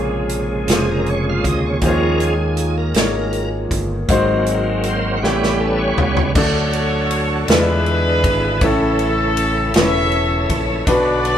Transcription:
Already playing: fingered electric bass A#1, grand piano A#2 A#3 F4 G#4 C#5, tonewheel organ C3 C#3 G#3, analog synth pad F3 G#3 A#3 F4
0.29 closed hi-hat
0.67 fingered electric bass F1, grand piano A#3 F4 G#4 C5, snare, closed hi-hat
0.71 tonewheel organ G#4
0.91 tonewheel organ A#4
1.06 tonewheel organ C#5, closed hi-hat
1.29 tonewheel organ F5
1.44 fingered electric bass D2, kick, closed hi-hat
1.49 tonewheel organ D#5
1.66 tonewheel organ C#5
1.81 fingered electric bass D#2, analog synth pad D#3 G#3, grand piano D#3 A#3 D#4 G#4 C5, tonewheel organ F3, kick, closed hi-hat
1.86 tonewheel organ G#3 C#4 A#4, grand piano C#5
2.20 tonewheel organ G#4, closed hi-hat
2.57 tonewheel organ G#4, closed hi-hat
2.78 tonewheel organ A#4
2.94 fingered electric bass G#1, grand piano A#3 D#4 G#4 C#5, snare, closed hi-hat
3.33 closed hi-hat
3.71 fingered electric bass G1, kick, closed hi-hat
4.08 fingered electric bass G#1, grand piano G#2 G#3 D#4 F#4 C5, tonewheel organ F#3 A#3 C4, analog synth pad F#3 G#3 C4, kick, closed hi-hat
4.46 closed hi-hat
4.83 closed hi-hat
4.89 tonewheel organ C5
5.17 tonewheel organ F#4
5.22 fingered electric bass A1, grand piano A2 A3 E4 G4 C#5, analog synth pad E3 G3 A3 C#4, tonewheel organ G3 B3 C#4 G4, snare
5.43 snare
5.60 tonewheel organ A4
5.79 tonewheel organ C#5
5.97 fingered electric bass C#2, floor tom
6.17 floor tom
6.35 fingered electric bass D2, tonewheel organ D3 F#3 A3 F#4 A4, grand piano D3 D4 F#4 A4, horn section F#4 A4 C#5, kick, crash
6.73 ride
7.11 ride
7.46 fingered electric bass E2, tonewheel organ D3 E3 B3 G#4 E5, grand piano E3 G#3 D4 E4 F4 B4, horn section D4 B4, snare, ride
7.50 horn section G#4
7.86 ride
8.24 fingered electric bass G#1, kick, ride
8.61 fingered electric bass A1, grand piano A2 C#4 E4 A4, tonewheel organ C#3 E3 A3 A4, horn section C#4 E4 A4, kick, ride
8.99 ride
9.37 ride
9.74 fingered electric bass E1, grand piano C#4 E4 B4, horn section A4 C#5 E5, snare, ride
10.12 ride
10.50 fingered electric bass A#1, kick, ride
10.85 fingered electric bass B1, grand piano B2 D4 F#4 B4, tonewheel organ D3 F#3 B3 F#4 B4, horn section F#4 B4 D5, kick, ride, tambourine
11.25 ride

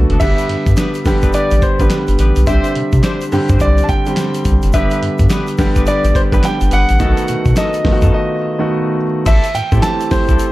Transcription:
Already playing: grand piano D3 A3 B3 F#4
0.10 analog synth bass F#1, horn section B3 D4 F#4 A4, closed hi-hat, floor tom
0.20 analog synth bass G1, grand piano D3 G3 B3 G4 E5, horn section B3 D4 G4 B4, kick, closed hi-hat, crash, shaker
0.38 closed hi-hat, shaker
0.49 analog synth bass G2, closed hi-hat
0.66 analog synth bass G2, kick, closed hi-hat, shaker
0.77 horn section B3 D4 G4 B4, snare, clap, closed hi-hat, shaker
0.94 closed hi-hat, shaker
1.05 analog synth bass G1, grand piano D3 G3 B3 G4, kick, snare, open hi-hat, shaker
1.22 analog synth bass G1, horn section B3 D4 G4 B4, kick, closed hi-hat, shaker
1.33 horn section B3 D4 G4 B4, grand piano D5, closed hi-hat, shaker
1.51 analog synth bass A1, closed hi-hat, shaker
1.62 grand piano C5, kick, closed hi-hat, shaker
1.79 analog synth bass A1, grand piano D3 G3 B3 G4 B4, horn section B3 D4 G4 B4, kick, closed hi-hat, shaker
1.90 snare, clap, closed hi-hat, shaker
2.08 analog synth bass G1, closed hi-hat, shaker
2.19 analog synth bass A1, horn section B3 D4 G4 B4, closed hi-hat, shaker
2.36 analog synth bass B1, closed hi-hat, shaker
2.47 analog synth bass C2, grand piano D3 G3 C4 G4 E5, horn section C4 D4 G4 C5, kick, closed hi-hat, shaker
2.64 closed hi-hat, shaker
2.75 analog synth bass C3, closed hi-hat
2.92 analog synth bass C3, kick, closed hi-hat, shaker
3.03 horn section C4 D4 G4 C5, snare, clap, closed hi-hat, shaker
3.21 closed hi-hat, shaker
3.32 analog synth bass G2, grand piano D3 G3 C4 G4, open hi-hat, shaker
3.49 analog synth bass G2, horn section C4 D4 G4 C5, kick, closed hi-hat, shaker
3.60 analog synth bass C2, grand piano D5, kick, closed hi-hat, shaker
3.78 closed hi-hat, shaker
3.84 grand piano A5
3.88 grand piano G5, kick, closed hi-hat, shaker
4.06 grand piano D3 G3 C4 G4, closed hi-hat, shaker
4.17 snare, clap, closed hi-hat, shaker
4.34 closed hi-hat, shaker
4.45 analog synth bass C2, kick, closed hi-hat, shaker
4.62 analog synth bass F#1, closed hi-hat, shaker
4.73 analog synth bass G1, grand piano D3 G3 B3 G4 E5, horn section B3 D4 G4 B4, kick, closed hi-hat, shaker
4.90 closed hi-hat, shaker
5.03 analog synth bass G2, closed hi-hat
5.18 analog synth bass G2, kick, closed hi-hat, shaker
5.29 horn section B3 D4 G4 B4, snare, clap, closed hi-hat, shaker
5.47 closed hi-hat, shaker
5.58 analog synth bass G1, grand piano D3 G3 B3 G4, kick, snare, open hi-hat, shaker
5.75 analog synth bass G1, horn section B3 D4 G4 B4, kick, closed hi-hat, shaker
5.86 horn section B3 D4 G4 B4, grand piano D5, closed hi-hat, shaker
6.04 analog synth bass A1, closed hi-hat, shaker
6.15 grand piano C5, kick, closed hi-hat, shaker
6.32 analog synth bass A1, grand piano D3 G3 B3 G4 B4, horn section B3 D4 G4 B4, kick, closed hi-hat, shaker
6.43 grand piano G5, snare, clap, closed hi-hat, shaker
6.61 analog synth bass G1, closed hi-hat, shaker
6.71 analog synth bass G1, horn section B3 D4 G4 B4, grand piano F#5, closed hi-hat, shaker
6.89 analog synth bass A1, closed hi-hat, shaker
6.99 analog synth bass B1, grand piano D#3 A3 B3 F#4, horn section B3 D#4 F#4 A4, kick, closed hi-hat, shaker
7.17 closed hi-hat, shaker
7.28 analog synth bass B2, closed hi-hat, shaker
7.45 analog synth bass B2, kick, closed hi-hat, shaker
7.56 horn section B3 D#4 F#4 A4, grand piano D#5, snare, clap, closed hi-hat, shaker
7.73 closed hi-hat, shaker
7.84 analog synth bass F#2, grand piano D#3 A3 B3 F4, kick, snare, open hi-hat
7.92 grand piano F#4
8.02 analog synth bass F#2, horn section B3 D#4 F#4 A4, kick, closed hi-hat, shaker
8.14 grand piano D#5
8.59 grand piano D#3 A3 B3 F#4
9.26 analog synth bass A1, horn section C4 E4 G4 A4, grand piano E5, kick, closed hi-hat, crash, shaker
9.44 closed hi-hat, shaker
9.55 analog synth bass A2, grand piano G5, closed hi-hat, shaker
9.72 analog synth bass A2, grand piano E3 A3 C4 G4, horn section C4 E4 G4 A4, kick, closed hi-hat, shaker
9.83 grand piano A5, snare, clap, closed hi-hat, shaker
10.00 closed hi-hat, shaker
10.11 analog synth bass B1, grand piano E3 A3 C4 G4 C5, kick, snare, open hi-hat, shaker
10.28 analog synth bass B1, horn section C4 E4 G4 A4, kick, closed hi-hat, shaker
10.39 closed hi-hat, shaker

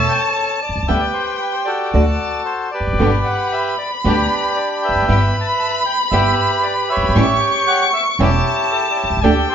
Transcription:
Already playing: bandoneon A4 C#5 E5, violin A5
0.09 bandoneon G5
0.35 bandoneon C#5
0.62 bandoneon D5
0.69 upright bass B1
0.76 upright bass C2
0.83 upright bass C#2
0.88 upright bass D2, nylon-string guitar D3 G3 B3 G4, bandoneon G4 B4 E5, violin G5
1.00 bandoneon D5
1.13 bandoneon C5
1.39 bandoneon B4
1.52 bandoneon C5
1.65 bandoneon F#4 A4 D5
1.94 upright bass D2, nylon-string guitar D3 A3 D4 F#4, violin A5
2.45 bandoneon C5
2.71 bandoneon G4 B4 D5
2.80 upright bass E1
2.87 upright bass F1
2.93 upright bass F#1
2.99 upright bass G1, nylon-string guitar B2 D3 G3 B3 G4, string section B3 D4 G4, violin B5
3.24 bandoneon F#5
3.52 bandoneon E5
3.78 bandoneon D5
4.04 upright bass D2, nylon-string guitar B2 D3 G3 B3 G4, string section B3 D4 G4, bandoneon D4 G4 B4
4.56 bandoneon D5
4.82 bandoneon B4 E5 G5
4.89 upright bass E1
4.96 upright bass F1
5.02 upright bass F#1
5.08 upright bass G1, nylon-string guitar G3 B3 E4, string section B3 E4 G4, violin B5
5.33 bandoneon B5
5.41 bandoneon A5
5.46 bandoneon B5
5.60 bandoneon A5
5.86 bandoneon G5
6.11 upright bass G1, nylon-string guitar G3 B3 E4, string section B3 E4 G4, bandoneon G4 B4 E5
6.63 bandoneon D5
6.89 bandoneon G4 C#5 E5
6.97 upright bass F#1
7.03 upright bass G1
7.09 upright bass G#1
7.15 upright bass A1, nylon-string guitar E3 G3 C#4 E4, string section A3 C#4 G4, violin C#6
7.40 bandoneon G5
7.67 bandoneon F#5
7.93 bandoneon E5
8.19 upright bass E1, nylon-string guitar E3 G3 C#4 E4, string section A3 C#4 G4, bandoneon E4 G4 C#5, violin A5
8.71 bandoneon A4
8.91 bandoneon D5
8.96 bandoneon C#5
9.04 upright bass B1
9.10 upright bass C2
9.17 upright bass C#2
9.23 upright bass D2, nylon-string guitar D3 A3 D4 G4, string section A3 D4 G4, bandoneon G4 A4 D5, violin G5
9.49 bandoneon G4 A4 C5

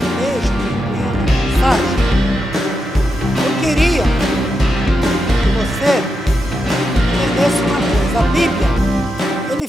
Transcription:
Already playing: tonewheel organ D4 F4 A#4 D5
0.00 fingered electric bass F2, overdriven electric guitar A#2 F3 A#3, snare, open hi-hat
0.29 fingered electric bass F2, open hi-hat
0.43 fingered electric bass G2, kick, snare
0.58 snare
0.70 fingered electric bass G2, high tom
0.78 high tom
0.86 fingered electric bass G2, mid tom
1.00 mid tom
1.13 fingered electric bass G2, floor tom
1.20 floor tom
1.27 fingered electric bass C2, overdriven electric guitar C3 G3 C4, kick, crash
1.54 fingered electric bass F2, overdriven electric guitar F3 C4 F4, tonewheel organ C4 F4 C5 F5, kick
1.70 snare, open hi-hat
1.97 fingered electric bass A#1, overdriven electric guitar A#2 F3 A#3, tonewheel organ F4 G#4 C#5 F5, kick, crash
2.09 fingered electric bass C2, overdriven electric guitar C3 G3, tonewheel organ E4 G4 C5 E5, kick
2.53 snare, open hi-hat
2.95 kick, open hi-hat
3.21 fingered electric bass C2, overdriven electric guitar C3 G3
3.35 fingered electric bass C3, overdriven electric guitar C4 G4 C5, snare, open hi-hat
3.63 fingered electric bass C2, overdriven electric guitar C3 G3
3.76 fingered electric bass F2, overdriven electric guitar F3 C4 F4, kick, open hi-hat
4.04 fingered electric bass D#2, overdriven electric guitar D#3 A#3 D#4, kick
4.19 fingered electric bass C2, overdriven electric guitar C3 G3 C4, snare, open hi-hat
4.45 fingered electric bass C2, overdriven electric guitar C3 G3
4.60 fingered electric bass C2, overdriven electric guitar C3 G3 C4, kick, crash
4.86 fingered electric bass F2, overdriven electric guitar F3 C4 F4, tonewheel organ C4 F4 C5 F5, kick
5.02 snare, open hi-hat
5.27 fingered electric bass A#1, overdriven electric guitar A#2 F3 A#3, tonewheel organ E4 G4 C5 E5, kick, crash
5.42 fingered electric bass C2, overdriven electric guitar C3 G3, kick
5.85 snare, open hi-hat
6.27 kick, open hi-hat
6.53 fingered electric bass C2, overdriven electric guitar C3 G3
6.66 fingered electric bass C3, overdriven electric guitar C4 G4 C5, snare, open hi-hat
6.94 fingered electric bass A#1, overdriven electric guitar A#2 F3 A#3, tonewheel organ A#3 F4 A#4 F5, kick, crash
7.12 snare
7.26 snare
7.39 snare
7.47 snare
7.53 snare
7.66 snare
7.78 fingered electric bass C2, overdriven electric guitar C3 G3 C4, snare
7.88 overdriven electric guitar C3 G3, tonewheel organ C#4, snare
7.92 fingered electric bass C2, overdriven electric guitar C4, tonewheel organ D4, kick, open hi-hat
8.08 tonewheel organ E4
8.19 fingered electric bass F2, overdriven electric guitar F3 C4 F4, tonewheel organ F3 C4 F4, kick
8.23 tonewheel organ D4
8.35 tonewheel organ C4, snare, open hi-hat
8.61 fingered electric bass A#1, overdriven electric guitar A#2 F3 A#3, tonewheel organ G3 C4 E4, kick
8.75 fingered electric bass C2, overdriven electric guitar C3 G3, kick, open hi-hat
9.18 snare, open hi-hat

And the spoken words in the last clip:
o texto e entendam a mensagem, eu queria que você entendesse uma coisa. A Bíblia, ele